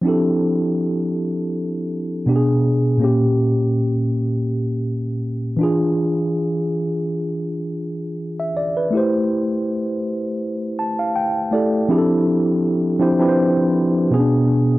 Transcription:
tine electric piano
0.02 F3 C4 D4
0.06 E4 G4 A4
2.26 B2 B3 D4 G4
2.36 G#4
2.98 A#2 A#3
3.02 C#4 G4
5.57 E3 D4
5.61 F4 G#4
8.40 E5
8.57 D5
8.77 B4
8.90 A3 E4
8.95 G4 C5
10.79 A5
10.99 F5
11.16 G5
11.51 A3 E4 G4 A4 D5
11.88 F3 C4 D4 E4 G4 G#4
11.98 A4
12.99 F3 C4 D4 E4 G4 C5
13.19 F3 C4 D4 E4 G4 B4
13.29 C5
14.11 B2 B3 C#4 G#4
14.19 D4

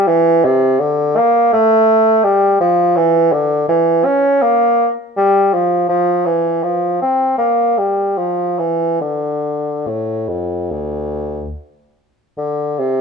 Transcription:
bassoon
0.07 E3
0.45 C3
0.80 D3
1.17 A#3
1.53 A3
2.24 G3
2.60 F3
2.97 E3
3.33 D3
3.69 E3
4.05 C#4
4.42 A#3
5.17 G3
5.54 F3
5.89 F3
6.26 E3
6.63 F3
7.02 C4
7.38 A#3
7.78 G3
8.18 F3
8.59 E3
9.01 D3
9.87 A2
10.28 F2
10.71 D2
12.38 D3
12.79 C3

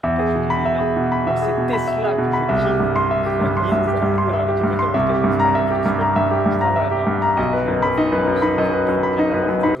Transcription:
grand piano
0.03 E2 E5
0.20 G#4
0.35 B2
0.50 B5
0.65 E5
0.81 G#4
0.96 B2
1.12 B5
1.27 B2 E5
1.42 G#4
1.58 B2
1.73 B5
1.88 E5
2.04 G#4
2.18 B2
2.33 B5
2.49 C2 E5
2.64 G4
2.80 G2
2.96 C6
3.11 E5
3.26 G4
3.41 G2
3.57 C6
3.72 G2 E5
3.87 G4
4.03 G2
4.18 C6
4.33 E5
4.48 G4
4.64 G2
4.79 C6
4.94 C2 E5
5.09 G4
5.24 G2
5.40 A#5
5.55 E5
5.70 G4
5.86 G2
6.01 A#5
6.16 G2 E5
6.31 G4
6.46 G2
6.61 A#5
6.76 E5
6.91 G4
7.07 G2
7.22 A#5
7.37 B1 D#5
7.53 B4
7.68 F#2
7.82 B5
7.97 D#4 D#5
8.12 F#2 B4
8.27 F#2
8.42 D#4 B5
8.58 F#2 D#5
8.73 B4
8.88 F#2
9.03 B5
9.19 D#4 D#5
9.34 F#2 B4
9.48 F#2
9.63 D#4 B5

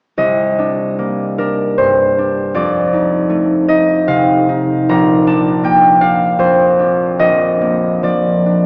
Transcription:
harp
0.18 C2 D#5
0.59 D4
0.99 A#3
1.38 D4 A#4
1.78 G2 C5
2.18 D4
2.54 F2 D5
2.93 D#4
3.29 A3
3.68 D#4 D#5
4.07 C3 F5
4.49 D#4
4.89 A#1 A#5
5.27 D4 A5
5.63 A#3 G5
6.01 D4 F5
6.39 F2 C5
6.79 D4
7.19 A#1 D#5
7.61 A#3
8.03 F3 D5
8.46 D4

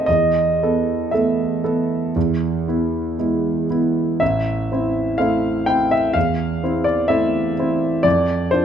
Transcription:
grand piano
0.06 E2 D#5
0.63 B3 A4
1.11 A3 B3 A4 E5
1.64 B3 A4
2.16 E2
2.68 B3 E4
3.18 G#3 B3 E4
3.70 B3 E4
4.20 A1 E5
4.72 C4 E4
5.18 A3 C4 E4 F5
5.66 C4 E4 G5
5.91 E5
6.13 E2 F5
6.64 C4 E4
6.84 D5
7.08 A3 C4 E4 E5
7.59 C4 E4
8.03 F2 D5
8.51 D4 F4 C5

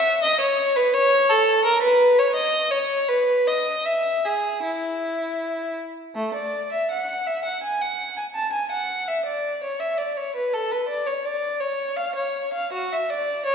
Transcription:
violin
Already playing: E5
0.23 D#5
0.40 C#5
0.76 B4
0.93 C#5
1.29 A4
1.64 A#4
1.82 B4
2.18 C#5
2.35 D#5
2.71 C#5
3.08 B4
3.47 D#5
3.85 E5
4.25 G#4
4.63 E4
6.15 A3
6.34 D5
6.72 E5
6.91 F#5
7.27 E5
7.45 F#5
7.63 G#5
7.81 F#5
8.17 G#5
8.35 A5
8.52 G#5
8.71 F#5
9.08 E5
9.25 D5
9.63 C#5
9.79 E5
9.98 D5
10.17 C#5
10.35 B4
10.53 A4
10.71 B4
10.88 D5
11.06 C#5
11.25 D5
11.60 C#5
11.96 F5
12.15 C#5
12.53 F5
12.73 F#4
12.92 E5
13.10 D5
13.45 C#5

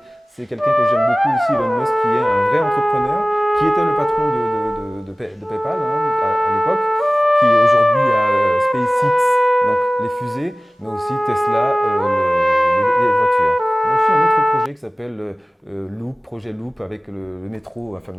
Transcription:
trumpet
0.61 D5
0.97 E5
1.09 F5
1.17 G5
1.27 A5
1.34 G5
1.40 F5
1.46 E5
1.53 D5
1.60 C5
1.69 B4
1.79 A4
2.23 B4
2.63 G#4
3.07 G#4
3.99 A4
5.43 A4
7.01 D5
7.95 C5
8.74 B4
10.82 G#4
12.03 C5
12.83 B4
13.61 A4

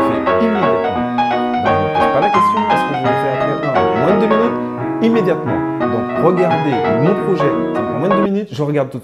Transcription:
upright piano
Already playing: F1 F2 E4 G#4 C#5
0.13 D#5
0.26 F#2 A#4 C#5 E5
0.55 F#5
0.61 A#3 C#4 F#4 A#4 C#5 E5
0.84 B4 D#5 F#5
0.95 B2
1.18 G#5
1.30 B3 D#4 F#4 B4 D#5 F#5
1.54 F#5
1.65 D#3 C#5 D#5 G5
1.95 A#3 G#5
1.99 C#4 D#4 C#5 D#5 G5
2.22 G#5
2.33 G#2 C6
2.57 A#5
2.69 F#3 C4 D#4 C5 D#5 G#5
2.94 F#5
3.04 C#3 G#4 D#5
3.34 E5
3.40 E3 G#3 C#4 D#5
3.63 E5
3.74 F#2 E3 G3 A#3 A#4 C#5 F#5
3.96 E5
4.08 F#2 E3 G#3 A#3 G#4 A#4 D#5
4.31 C#5
4.42 B2 D#4 F#4 B4
4.78 C#3 E4
5.13 D#3 F#4
5.46 C#3 E4
5.80 B2 F#4 D#5
6.09 E5
6.15 D#3 F#3 B3 F#4 D#5
6.37 G#4 E5
6.49 C#3 B4 G#5
6.72 A#4 F#5
6.83 E3 F#3 A#3 A#4 E5
7.06 F#4 D#5
7.18 D#3
7.40 E4 C#5
7.52 D#3 F#3 B3
7.75 F#4 D#5
7.87 D#3
8.11 E4 C#5
8.21 D#3 F#3 B3 B4

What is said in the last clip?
fais immédiatement. Donc je ne me pose pas la question, est-ce que je fais après? Non, moins de deux minutes, immédiatement. Donc regardez mon projet, ça me prend moins de deux minutes, je regarde tout de